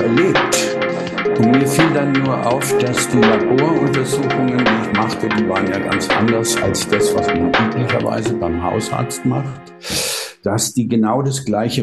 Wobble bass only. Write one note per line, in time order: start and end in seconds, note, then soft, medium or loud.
0.00 0.70 F1 loud
0.71 1.78 F1 loud
1.79 2.49 C2 loud
2.51 3.57 F1 medium
3.58 4.65 F1 loud
4.66 5.37 F1 medium
5.38 6.45 F1 loud
6.46 7.52 F1 medium
7.54 8.24 F1 loud
8.26 8.42 F1 loud